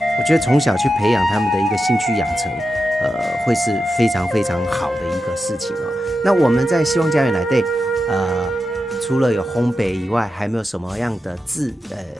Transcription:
Already playing: F5
0.47 F#5
0.73 G#5
1.00 A#5
1.36 G#5
1.71 F#5
2.06 F5
2.59 D#5
3.14 F5
4.31 C5
5.60 A#4

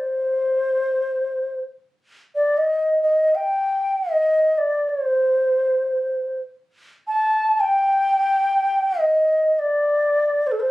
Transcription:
Already playing: C5
2.35 D5
2.57 D#5
3.02 D#5
3.35 G5
4.11 D#5
4.58 D5
4.89 C5
7.07 A5
7.60 G5
8.99 D#5
9.59 D5
10.47 C5
10.51 A4
10.61 C5

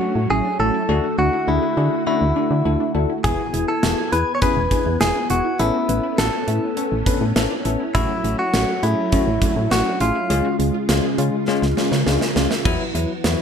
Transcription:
Already playing: F#3 A3 C#4 F#4
0.01 A3 C#4 D4 F#4
0.15 A2
0.30 A1 A3 C#4 E4 F#4 G#4
0.45 D4
0.59 A1 A3 C#4 E4 F#4 A4
0.74 E4
0.89 D2 D3 A3 D4 F#4 G#4
1.04 F#4
1.18 D2 A3 D4 E4 F#4
1.33 E4
1.48 D2 A3 D4 E4 F#4 G#4
1.63 G#4
1.77 D3 A3 D4 F#4 G#4
2.07 A3 C#4 D4 E4 F#4
2.21 D2
2.36 A3 D4 F#4
2.51 D3
2.65 D2 A3 D4 E4 A4
2.80 D4
2.95 D2 A3 D4 E4 A4
3.10 E4
3.24 E1 B3 E4 G#4 G#5, kick, closed hi-hat
3.39 F#4
3.54 E1 B3 E4 G#4, closed hi-hat
3.68 E4 A4
3.83 E1 B3 E4 F#4 G#4, snare, closed hi-hat
3.98 G#4
4.12 E2 B3 E4 G#4 B4, closed hi-hat
4.35 C#5
4.42 B3 C#4 E4 G#4 B4, kick, closed hi-hat
4.57 E1
4.71 B3 D4 E4 G#4, kick, closed hi-hat
4.86 E2
5.01 E1 B3 E4 G#4, snare, closed hi-hat
5.15 D4
5.30 E1 B3 E4 F#4 G#4, closed hi-hat
5.45 E4
5.59 A1 A3 B3 C#4 E4 G#4 A4, closed hi-hat
5.74 F#4
5.89 A1 B3 C#4 E4 B4, closed hi-hat
6.03 E4
6.18 A1 B3 C#4 F#4 A4, snare, closed hi-hat
6.33 G#4
6.48 A2 B3 C#4 E4, closed hi-hat
6.77 B3 C#4 A4, closed hi-hat
6.92 A1
7.06 B3 C#4 D4 B4, kick, closed hi-hat
7.21 A2
7.36 A1 B3 C#4 E4 A4, snare, closed hi-hat
7.51 D4
7.65 A1 B3 C#4 E4 A4, closed hi-hat
7.80 E4
7.95 A1 F#3 A3 C#4 E4 F#4 G#4, kick, closed hi-hat
8.09 F#4
8.24 A1 A3 C#4 E4 F#4, closed hi-hat
8.39 E4 F#4
8.54 A1 A3 C#4 F#4, snare, closed hi-hat
8.68 A4
8.83 A2 A3 C#4 E4 F#4 G#4, closed hi-hat
9.12 A3 C#4 F#4, kick, closed hi-hat
9.27 A1
9.42 A3 C#4 D4 F#4, kick, closed hi-hat
9.56 A2
9.71 A1 A3 C#4 E4 F#4, snare, closed hi-hat
9.86 D4
10.00 A1 A3 C#4 E4 F4 G#4, closed hi-hat
10.15 E4
10.30 C#2 C#3 G#3 C#4 F4 G#4, closed hi-hat
10.45 F#4
10.59 C#2 G#3 C#4 F4, closed hi-hat
10.74 F4
10.89 C#2 G#3 C#4 F4 F#4, snare, closed hi-hat
11.04 G#4
11.18 C#3 G#3 C#4 F4, closed hi-hat
11.48 G#3 C#4 F4, snare
11.62 C#2, snare
11.77 G#3 C#4 F4, snare
11.92 C#3, snare
12.06 C#2 G#3 C#4 D4 F4, snare
12.21 C#4, snare
12.36 C#2 G#3 C#4 F4, snare
12.51 F4, snare
12.65 E2 E3 F#3 B3 E4 F#4, kick, crash
12.95 E2 F#3 B3 E4, closed hi-hat
13.24 E2 F#3 B3 E4, snare, closed hi-hat

